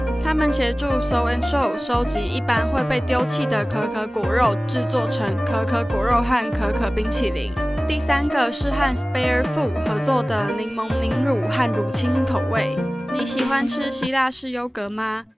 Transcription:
0.00 0.86 A#1 loud
0.07 0.36 A#3 medium
0.07 0.36 A#4 medium
0.38 0.48 D4 medium
0.38 0.48 D5 medium
0.48 0.88 C4 medium
0.48 0.87 C5 medium
0.90 1.10 G1 loud
0.90 1.10 D4 medium
0.90 1.10 D5 loud
1.11 1.61 D2 loud
1.11 1.41 D#4 medium
1.11 1.40 D#5 medium
1.42 1.62 F4 medium
1.42 1.62 F5 medium
1.63 1.73 D#4 medium
1.63 1.73 D#5 medium
1.73 2.03 D4 medium
1.73 2.03 D5 medium
1.94 2.27 G1 loud
2.05 2.15 D#4 medium
2.05 2.14 D#5 medium
2.15 2.55 F4 medium
2.15 2.54 F5 medium
2.25 2.55 G2 loud
2.57 2.77 D2 loud
2.57 2.77 D#4 medium
2.57 2.76 D#5 loud
2.77 3.00 D3 loud
2.77 3.07 D4 medium
2.77 3.07 D5 medium
2.98 3.18 D#2 loud
3.09 3.29 D#4 medium
3.09 3.28 D#5 medium
3.19 3.62 D3 loud
3.30 3.40 D4 medium
3.30 3.39 D5 medium
3.40 3.70 C4 medium
3.40 3.70 C5 medium
3.61 3.73 F#2 loud
3.71 3.81 D3 loud
3.71 3.81 D4 medium
3.71 3.81 D5 medium
3.81 4.21 A#3 medium
3.81 4.21 A#4 medium
4.23 4.43 D2 loud
4.23 4.43 C4 medium
4.23 4.43 C5 loud
4.44 5.24 A2 loud
4.44 4.74 D4 medium
4.44 4.74 D5 medium
4.76 4.96 D#4 medium
4.76 4.95 D#5 medium
4.96 5.06 D4 medium
4.96 5.06 D5 medium
5.07 5.36 C4 medium
5.07 5.36 C5 medium
5.27 5.87 F#2 loud
5.38 5.48 D4 medium
5.38 5.48 D5 medium
5.48 5.68 C4 medium
5.48 5.68 C5 medium
5.69 5.89 D4 medium
5.69 5.89 D5 medium
5.90 6.10 G1 loud
5.90 6.10 C4 medium
5.90 6.09 C5 loud
6.11 6.31 G1 loud
6.11 6.41 A#3 medium
6.11 6.40 A#4 medium
6.42 6.62 D4 medium
6.42 6.61 D5 medium
6.52 7.53 A#1 loud
6.63 6.73 C4 medium
6.63 6.73 C5 medium
6.73 7.03 A#3 medium
6.73 7.03 A#4 medium
7.05 7.15 D4 medium
7.05 7.14 D5 medium
7.15 7.54 C4 medium
7.15 7.54 C5 medium
7.57 7.77 G1 loud
7.57 7.77 D4 medium
7.57 7.76 D5 loud
7.77 8.27 D2 loud
7.77 8.07 D#4 medium
7.77 8.07 D#5 medium
8.09 8.29 F4 medium
8.09 8.29 F5 medium
8.30 8.40 D#4 medium
8.30 8.40 D#5 medium
8.40 8.70 D4 medium
8.40 8.69 D5 medium
8.61 8.94 G1 loud
8.71 8.81 D#4 medium
8.71 8.81 D#5 medium
8.82 9.21 F4 medium
8.82 9.21 F5 medium
8.92 9.22 G2 loud
9.23 9.43 D2 loud
9.23 9.43 D#4 medium
9.23 9.43 D#5 loud
9.44 9.66 D3 loud
9.44 9.74 D4 medium
9.44 9.73 D5 medium
9.65 9.85 D#2 loud
9.76 9.96 D#4 medium
9.76 9.95 D#5 medium
9.86 10.29 D3 loud
9.96 10.06 D4 medium
9.96 10.06 D5 medium
10.07 10.37 C4 medium
10.07 10.36 C5 medium
10.28 10.39 F#2 loud
10.38 10.48 D3 loud
10.38 10.48 D4 medium
10.38 10.48 D5 medium
10.48 10.88 A#3 medium
10.48 10.87 A#4 medium
10.90 11.10 D2 loud
10.90 11.10 C4 medium
10.90 11.09 C5 loud
11.11 11.91 A2 loud
11.11 11.41 D4 medium
11.11 11.40 D5 medium
11.43 11.62 D#4 medium
11.43 11.62 D#5 medium
11.63 11.73 D4 medium
11.63 11.73 D5 medium
11.73 12.03 C4 medium
11.73 12.03 C5 medium
11.94 12.54 F#2 loud
12.04 12.15 D4 medium
12.04 12.14 D5 medium
12.15 12.35 C4 medium
12.15 12.35 C5 medium
12.36 12.56 D4 medium
12.36 12.56 D5 medium
12.56 13.61 D3 loud
12.56 12.77 C4 medium
12.56 12.76 C5 loud
12.56 closed hi-hat medium
12.77 13.81 F3 medium
12.77 13.07 A#3 medium
12.77 13.07 A#4 medium
13.08 13.29 D4 medium
13.08 13.28 D5 medium
13.19 13.60 A#3 medium
13.19 cross-stick medium
13.19 closed hi-hat medium
13.29 13.40 C4 medium
13.29 13.39 C5 medium
13.29 closed hi-hat medium
13.40 13.70 A#3 medium
13.40 13.69 A#4 medium
13.40 snare loud
13.40 closed hi-hat medium
13.61 14.07 A#3 medium
13.71 13.81 D4 medium
13.71 13.81 D5 medium
13.71 closed hi-hat medium
13.81 14.07 C4 medium
13.81 14.07 C5 medium
14.02 14.07 F3 medium
14.02 cross-stick medium
14.02 closed hi-hat medium

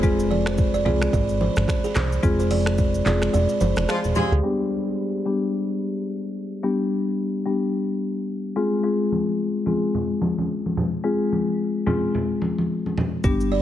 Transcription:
0.00 0.87 F1 loud
0.00 0.80 G#3 loud
0.00 0.80 C4 medium
0.00 0.80 F4 medium
0.00 0.80 G#4 loud
0.00 kick loud
0.00 shaker medium
0.19 shaker medium
0.31 0.40 D5 medium
0.31 high conga medium
0.46 0.54 C5 medium
0.46 finger snap loud
0.46 cross-stick loud
0.46 shaker soft
0.58 kick loud
0.58 shaker medium
0.74 0.81 D5 medium
0.74 shaker medium
0.85 1.08 C2 loud
0.85 1.11 G#3 medium
0.85 1.11 C4 medium
0.85 1.11 F4 medium
0.85 1.11 G#4 medium
0.85 0.96 D5 medium
0.85 high conga medium
0.85 low conga medium
1.02 finger snap medium
1.02 cross-stick loud
1.02 shaker medium
1.13 1.49 G#1 loud
1.13 1.23 D5 medium
1.13 kick loud
1.13 low conga medium
1.13 shaker medium
1.29 shaker medium
1.41 1.51 C5 medium
1.41 high conga medium
1.56 1.66 G#1 loud
1.56 finger snap medium
1.56 cross-stick loud
1.56 high conga medium
1.56 shaker medium
1.68 finger snap medium
1.68 kick medium
1.68 cross-stick medium
1.68 shaker medium
1.84 1.91 G#4 medium
1.84 shaker medium
1.95 2.19 C2 medium
1.95 2.06 C5 medium
1.95 finger snap medium
1.95 cross-stick loud
1.95 clap loud
1.95 high conga medium
1.95 low conga medium
1.95 shaker medium
2.12 shaker medium
2.23 3.02 F1 loud
2.23 3.00 G#3 medium
2.23 3.00 C4 medium
2.23 3.00 F4 medium
2.23 3.00 G#4 loud
2.23 kick loud
2.23 shaker medium
2.39 2.46 C5 medium
2.39 shaker medium
2.51 2.61 D5 medium
2.51 open hi-hat medium
2.51 high conga medium
2.51 shaker medium
2.66 finger snap medium
2.66 cross-stick loud
2.66 shaker soft
2.78 kick loud
2.78 shaker medium
2.94 shaker medium
3.05 3.29 F1 loud
3.05 3.31 G#3 medium
3.05 3.31 C4 medium
3.05 3.32 F4 medium
3.05 3.32 G#4 medium
3.05 3.16 D5 medium
3.05 clap medium
3.05 high conga medium
3.05 low conga medium
3.05 shaker medium
3.22 finger snap medium
3.22 cross-stick medium
3.22 shaker medium
3.33 3.47 F1 loud
3.33 3.43 D5 medium
3.33 low conga medium
3.33 shaker medium
3.49 shaker medium
3.61 3.74 G1 medium
3.61 3.71 C5 medium
3.61 high conga medium
3.61 shaker medium
3.76 3.86 F1 medium
3.76 finger snap medium
3.76 cross-stick medium
3.76 high conga medium
3.76 shaker medium
3.88 3.99 F3 loud
3.88 3.99 G#3 loud
3.88 3.99 C4 loud
3.88 3.99 F4 loud
3.88 3.98 G#4 medium
3.88 finger snap medium
3.88 cross-stick medium
3.88 shaker medium
4.04 4.14 E1 medium
4.04 shaker medium
4.15 4.33 G#3 loud
4.15 4.33 C4 loud
4.15 4.33 F4 medium
4.15 4.26 G4 medium
4.15 4.33 G#4 loud
4.15 high conga medium
4.15 low conga medium
4.15 shaker medium
4.32 4.41 D2 loud
4.32 4.39 G#4 medium
4.32 shaker medium
4.43 5.20 G3 medium
4.43 5.20 B3 medium
4.43 5.20 D4 medium
4.43 5.21 G4 loud
5.26 5.51 G3 medium
5.26 5.52 B3 medium
5.26 5.52 D4 medium
5.26 5.52 G4 medium
6.63 7.40 G3 medium
6.63 7.41 B3 medium
6.63 7.41 D4 medium
6.63 7.41 G4 loud
7.46 7.72 G3 medium
7.46 7.72 B3 medium
7.46 7.72 D4 medium
7.46 7.72 G4 medium
8.56 8.82 G#3 medium
8.56 8.82 C4 medium
8.56 8.82 F4 medium
8.56 8.82 G#4 loud
8.83 9.61 G#3 medium
8.83 9.61 C4 medium
8.83 9.61 F4 medium
8.83 9.61 G#4 loud
9.12 high conga medium
9.66 9.92 G#3 medium
9.66 9.92 C4 medium
9.66 9.92 F4 medium
9.66 9.92 G#4 medium
9.66 high conga medium
9.94 low conga medium
10.21 high conga medium
10.38 high conga medium
10.66 high conga medium
10.77 high conga medium
10.77 low conga medium
11.04 11.81 G#3 medium
11.04 11.81 C4 medium
11.04 11.81 F4 medium
11.04 11.81 G#4 loud
11.32 high conga medium
11.86 12.12 G#3 medium
11.86 12.12 C4 medium
11.86 12.12 F4 medium
11.86 12.12 G#4 medium
11.86 high conga medium
11.86 low conga medium
12.15 low conga medium
12.42 high conga medium
12.58 high conga medium
12.86 high conga medium
12.98 high conga medium
12.98 low conga medium
13.24 13.61 G1 loud
13.24 13.61 G3 medium
13.24 13.61 B3 medium
13.24 13.61 D4 medium
13.24 13.61 G4 loud
13.24 kick loud
13.24 shaker medium
13.40 shaker medium
13.52 13.61 D5 medium

